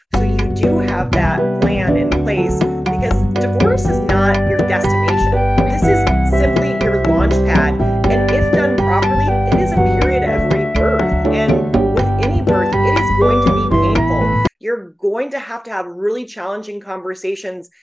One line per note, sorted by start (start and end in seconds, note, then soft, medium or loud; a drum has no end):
0.13 0.49 G1 medium
0.13 0.62 G3 medium
0.13 0.63 B3 medium
0.13 0.55 F#4 medium
0.13 0.63 F#4 medium
0.13 0.55 F#5 medium
0.13 high bongo medium
0.13 high conga soft
0.13 high timbale medium
0.39 high conga soft
0.39 high timbale medium
0.39 claves medium
0.50 0.98 G1 medium
0.63 0.87 G3 medium
0.63 1.04 B3 medium
0.63 0.88 B3 medium
0.63 0.88 F#4 medium
0.63 1.05 B4 medium
0.63 1.05 D5 medium
0.63 high bongo medium
0.63 high conga medium
0.63 low timbale medium
0.88 muted nylon-string guitar stroke soft
0.88 high bongo soft
0.88 high conga soft
0.88 high timbale medium
1.00 1.11 B1 medium
1.12 1.24 C2 medium
1.12 1.36 E3 soft
1.12 1.33 E3 medium
1.12 1.37 G3 soft
1.12 1.37 B3 soft
1.12 1.34 E4 medium
1.12 1.36 E4 soft
1.12 1.34 E5 medium
1.12 high bongo medium
1.12 high conga soft
1.12 high timbale medium
1.12 claves medium
1.24 1.72 C3 medium
1.37 1.78 G3 medium
1.37 1.62 G3 soft
1.37 1.62 B3 soft
1.37 1.61 E4 soft
1.37 1.79 G4 medium
1.37 1.79 B4 medium
1.37 high bongo soft
1.37 high conga soft
1.62 1.86 C3 medium
1.62 1.87 E3 medium
1.62 1.87 G3 medium
1.62 1.87 B3 medium
1.62 1.86 E4 medium
1.62 high bongo soft
1.62 low bongo medium
1.62 high conga medium
1.62 high timbale medium
1.62 low timbale medium
1.74 1.98 A1 medium
1.87 2.28 D3 medium
1.87 2.11 G3 soft
1.87 2.12 B3 soft
1.87 2.28 D4 medium
1.87 2.11 E4 soft
1.87 2.29 D5 medium
1.87 high bongo soft
1.87 high conga medium
2.11 2.47 D2 medium
2.11 2.59 D3 medium
2.11 2.60 A3 medium
2.11 2.60 C4 medium
2.11 2.61 F#4 medium
2.11 high bongo medium
2.11 high conga soft
2.11 high timbale medium
2.11 claves medium
2.37 2.78 F#3 medium
2.37 2.78 F#4 medium
2.37 2.78 A4 medium
2.37 high conga soft
2.49 2.96 D2 medium
2.60 2.83 D3 medium
2.60 2.84 A3 medium
2.60 2.84 C4 medium
2.60 2.84 F#4 medium
2.60 high bongo medium
2.60 high conga medium
2.60 high timbale medium
2.60 low timbale medium
2.85 3.27 F#3 medium
2.85 3.27 F#4 medium
2.85 3.27 F#5 medium
2.85 muted nylon-string guitar stroke soft
2.85 high bongo soft
2.85 high conga soft
2.85 high timbale medium
2.85 claves medium
2.98 3.10 G#1 medium
3.10 3.22 G1 medium
3.10 3.34 G3 soft
3.10 3.35 B3 soft
3.10 3.34 F#4 medium
3.10 high bongo medium
3.10 high conga soft
3.23 3.70 G2 medium
3.35 3.76 B3 medium
3.35 3.60 B3 soft
3.35 3.59 F#4 soft
3.35 3.77 B4 medium
3.35 3.77 D5 medium
3.35 high bongo soft
3.35 high conga soft
3.35 high timbale medium
3.59 3.84 G3 medium
3.59 3.84 B3 medium
3.59 3.84 F#4 medium
3.59 high bongo soft
3.59 low bongo medium
3.59 high conga medium
3.59 high timbale medium
3.59 low timbale medium
3.59 claves medium
3.72 3.96 F#1 medium
3.85 4.05 G3 medium
3.85 4.10 B3 soft
3.85 4.09 F#4 soft
3.85 4.05 G4 medium
3.85 4.05 G5 medium
3.85 high bongo soft
3.85 high conga medium
4.09 4.45 G1 medium
4.09 4.57 D3 medium
4.09 4.50 G3 medium
4.09 4.58 G3 medium
4.09 4.58 B3 medium
4.09 4.50 G4 medium
4.09 4.59 G4 medium
4.09 4.86 D5 medium
4.09 4.51 G5 medium
4.09 high bongo medium
4.09 high conga soft
4.09 high timbale medium
4.34 high conga soft
4.34 high timbale medium
4.34 claves medium
4.47 4.70 G2 medium
4.58 4.82 D3 medium
4.58 4.82 G3 medium
4.58 4.79 B3 medium
4.58 4.83 B3 medium
4.58 4.83 G4 medium
4.58 4.80 B4 medium
4.58 4.80 D5 medium
4.58 high bongo medium
4.58 high conga medium
4.58 low timbale medium
4.83 5.19 G1 medium
4.83 5.24 G3 medium
4.83 5.24 G4 medium
4.83 5.25 G5 medium
4.83 5.11 B5 loud
4.83 muted nylon-string guitar stroke medium
4.83 high bongo soft
4.83 high conga soft
4.83 high timbale medium
5.08 5.32 D3 soft
5.08 5.32 G3 soft
5.08 5.33 B3 medium
5.08 5.31 G4 medium
5.08 5.34 A5 loud
5.08 high bongo medium
5.08 high conga soft
5.08 high timbale medium
5.08 claves medium
5.21 5.80 G1 medium
5.33 5.58 G3 soft
5.33 5.73 B3 medium
5.33 5.57 B3 soft
5.33 5.57 G4 soft
5.33 5.74 B4 medium
5.33 5.74 D5 medium
5.33 5.80 G5 medium
5.33 high bongo soft
5.33 high conga soft
5.57 5.81 D3 medium
5.57 5.82 G3 medium
5.57 5.82 B3 medium
5.57 5.81 G4 medium
5.57 high bongo soft
5.57 low bongo medium
5.57 high conga medium
5.57 high timbale medium
5.57 low timbale medium
5.82 6.06 G1 medium
5.82 6.23 E3 medium
5.82 6.06 G3 soft
5.82 6.07 B3 soft
5.82 6.23 E4 medium
5.82 6.06 G4 medium
5.82 6.23 E5 medium
5.82 6.29 F#5 medium
5.82 high bongo soft
5.82 high conga medium
6.07 6.43 C2 medium
6.07 6.55 C3 medium
6.07 6.55 E3 medium
6.07 6.56 G3 medium
6.07 6.56 C4 medium
6.07 6.56 E4 medium
6.07 high bongo medium
6.07 high conga soft
6.07 high timbale medium
6.07 claves medium
6.32 6.73 G3 medium
6.32 6.73 G4 medium
6.32 6.73 C5 medium
6.32 7.76 E5 medium
6.32 high conga soft
6.44 6.68 C3 medium
6.56 6.80 C3 medium
6.56 6.80 E3 medium
6.56 6.80 G3 medium
6.56 6.81 C4 medium
6.56 6.81 E4 medium
6.56 high bongo medium
6.56 high conga medium
6.56 high timbale medium
6.56 low timbale medium
6.81 7.16 C2 medium
6.81 7.01 G3 medium
6.81 7.02 G4 medium
6.81 7.02 C5 medium
6.81 muted nylon-string guitar stroke medium
6.81 high bongo soft
6.81 high conga soft
6.81 high timbale medium
6.81 claves medium
7.05 7.30 E3 soft
7.05 7.26 E3 medium
7.05 7.30 G3 medium
7.05 7.30 C4 soft
7.05 7.26 E4 medium
7.05 7.29 E4 medium
7.05 7.27 E5 medium
7.05 high bongo medium
7.05 high conga soft
7.18 7.77 C2 medium
7.30 7.71 G3 medium
7.30 7.54 G3 soft
7.30 7.55 C4 soft
7.30 7.54 E4 soft
7.30 7.71 G4 medium
7.30 7.72 C5 medium
7.30 high bongo soft
7.30 high conga soft
7.30 high timbale medium
7.54 7.79 C3 medium
7.54 7.79 E3 medium
7.54 7.79 G3 medium
7.54 7.79 C4 medium
7.54 7.78 E4 medium
7.54 high bongo soft
7.54 low bongo medium
7.54 high conga medium
7.54 high timbale medium
7.54 low timbale medium
7.54 claves medium
7.79 8.03 A1 medium
7.79 8.00 G3 medium
7.79 8.03 G3 soft
7.79 8.04 C4 soft
7.79 8.03 E4 medium
7.79 8.00 G4 medium
7.79 8.00 G5 medium
7.79 high bongo soft
8.04 8.40 G1 medium
8.04 8.51 D3 medium
8.04 8.45 G3 medium
8.04 8.52 G3 medium
8.04 8.53 B3 medium
8.04 8.45 G4 medium
8.04 8.53 G4 medium
8.04 8.81 D5 medium
8.04 8.45 G5 medium
8.04 high bongo medium
8.04 high conga soft
8.04 high timbale medium
8.28 high conga soft
8.28 high timbale medium
8.28 claves medium
8.41 8.65 G2 medium
8.52 8.76 D3 medium
8.52 8.77 G3 medium
8.52 8.74 B3 medium
8.52 8.77 B3 medium
8.52 8.78 G4 medium
8.52 8.74 B4 medium
8.52 8.74 D5 medium
8.52 high bongo medium
8.52 high conga medium
8.52 low timbale medium
8.78 9.13 G1 medium
8.78 9.19 G3 medium
8.78 9.19 G4 medium
8.78 9.19 G5 medium
8.78 9.05 B5 medium
8.78 muted nylon-string guitar stroke medium
8.78 high bongo soft
8.78 high conga soft
8.78 high timbale medium
9.02 9.26 D3 soft
9.02 9.27 G3 soft
9.02 9.27 B3 medium
9.02 9.25 G4 soft
9.02 9.30 A5 loud
9.02 high bongo medium
9.02 high conga soft
9.02 high timbale medium
9.02 claves medium
9.14 9.74 G1 medium
9.26 9.50 G3 soft
9.26 9.68 B3 medium
9.26 9.51 B3 soft
9.26 9.51 G4 soft
9.26 9.68 B4 medium
9.26 9.68 D5 medium
9.26 9.78 G5 medium
9.26 high bongo soft
9.26 high conga soft
9.51 9.75 D3 medium
9.51 9.76 G3 medium
9.51 9.76 B3 medium
9.51 9.75 G4 medium
9.51 high bongo soft
9.51 low bongo medium
9.51 high conga medium
9.51 high timbale medium
9.51 low timbale medium
9.76 10.00 G1 medium
9.76 10.18 F#3 medium
9.76 10.00 G3 soft
9.76 10.01 B3 soft
9.76 10.18 F#4 medium
9.76 10.00 G4 soft
9.76 10.28 F#5 medium
9.76 10.18 F#5 medium
9.76 high bongo soft
9.76 high conga medium
10.00 10.36 D2 medium
10.00 10.48 D3 medium
10.00 10.50 A3 medium
10.00 10.50 D4 medium
10.00 10.50 F#4 medium
10.00 high bongo medium
10.00 high conga soft
10.00 high timbale medium
10.00 claves medium
10.26 10.67 A3 medium
10.26 10.67 A4 medium
10.26 10.67 D5 medium
10.26 11.74 E5 medium
10.26 high conga soft
10.38 10.62 D3 medium
10.49 10.74 D3 medium
10.49 10.74 A3 medium
10.49 10.74 D4 medium
10.49 10.75 F#4 medium
10.49 high bongo medium
10.49 high conga medium
10.49 high timbale medium
10.49 low timbale medium
10.74 11.10 D2 medium
10.74 10.96 A3 medium
10.74 10.96 A4 medium
10.74 10.96 D5 medium
10.74 muted nylon-string guitar stroke medium
10.74 high bongo soft
10.74 high conga soft
10.74 high timbale medium
10.74 claves medium
10.99 11.24 D3 soft
10.99 11.21 F#3 medium
10.99 11.24 A3 soft
10.99 11.23 D4 soft
10.99 11.21 F#4 medium
10.99 11.22 F#4 soft
10.99 11.21 F#5 medium
10.99 high bongo medium
10.99 high conga soft
11.12 11.71 D2 medium
11.23 11.65 A3 medium
11.23 11.48 A3 soft
11.23 11.48 D4 soft
11.23 11.48 F#4 soft
11.23 11.66 A4 medium
11.23 11.66 D5 medium
11.23 high bongo soft
11.23 high conga soft
11.23 high timbale medium
11.48 11.72 D3 medium
11.48 11.73 A3 medium
11.48 11.73 D4 medium
11.48 11.72 F#4 medium
11.48 high bongo soft
11.48 low bongo medium
11.48 high conga medium
11.48 low timbale medium
11.48 claves medium
11.73 11.97 G#1 medium
11.73 11.94 G3 medium
11.73 11.98 A3 soft
11.73 11.98 D4 soft
11.73 11.97 F#4 soft
11.73 11.95 G4 medium
11.73 11.95 G5 medium
11.73 high bongo soft
11.73 low timbale medium
11.97 12.33 G1 medium
11.97 12.46 D3 medium
11.97 12.46 G3 medium
11.97 12.39 G3 medium
11.97 12.47 B3 medium
11.97 12.39 G4 medium
11.97 12.48 G4 medium
11.97 12.40 G5 medium
11.97 high bongo medium
11.97 high conga soft
11.97 high timbale medium
12.23 high conga soft
12.23 high timbale medium
12.23 claves medium
12.35 12.59 G2 medium
12.47 12.71 D3 medium
12.47 12.71 G3 medium
12.47 12.68 B3 medium
12.47 12.71 B3 medium
12.47 12.72 G4 medium
12.47 12.68 B4 medium
12.47 12.69 D5 medium
12.47 12.74 A5 medium
12.47 high bongo medium
12.47 high conga medium
12.47 low timbale medium
12.72 13.08 G1 medium
12.72 13.13 G3 medium
12.72 13.13 G4 medium
12.72 13.14 G5 medium
12.72 13.23 B5 loud
12.72 muted nylon-string guitar stroke soft
12.72 high bongo soft
12.72 high conga soft
12.72 high timbale medium
12.96 13.20 D3 soft
12.96 13.21 G3 soft
12.96 13.20 B3 soft
12.96 13.19 G4 soft
12.96 high bongo medium
12.96 high conga soft
12.96 high timbale medium
12.96 claves medium
13.10 13.68 G1 medium
13.20 13.45 G3 soft
13.20 13.45 B3 soft
13.20 13.62 B3 medium
13.20 13.45 G4 soft
13.20 13.62 B4 medium
13.20 13.63 D5 medium
13.20 13.70 D6 medium
13.20 high bongo soft
13.20 high conga soft
13.46 13.70 D3 medium
13.46 13.70 G3 medium
13.46 13.71 B3 medium
13.46 13.70 G4 medium
13.46 high bongo soft
13.46 low bongo medium
13.46 high conga medium
13.46 high timbale medium
13.46 low timbale medium
13.71 13.95 G1 medium
13.71 14.11 E3 medium
13.71 13.96 G3 soft
13.71 13.95 B3 soft
13.71 14.12 E4 medium
13.71 13.95 G4 soft
13.71 14.12 E5 medium
13.71 13.94 C6 medium
13.71 high bongo soft
13.71 high conga medium
13.95 14.31 A1 medium
13.95 14.43 E3 medium
13.95 14.44 A3 medium
13.95 14.45 B3 medium
13.95 14.45 E4 medium
13.95 14.47 B5 medium
13.95 high bongo medium
13.95 high timbale medium
13.95 claves medium
14.20 14.47 A3 medium
14.20 14.47 A4 medium
14.20 14.47 B4 medium
14.20 high conga soft
14.32 14.47 A2 medium
14.44 14.47 E3 medium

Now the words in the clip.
So you do have that plan in place because divorce is not your destination. This is simply your launch pad. And if done properly, it is a period of rebirth. And with any birth, it is going to be painful. You're going to have to have really challenging conversations.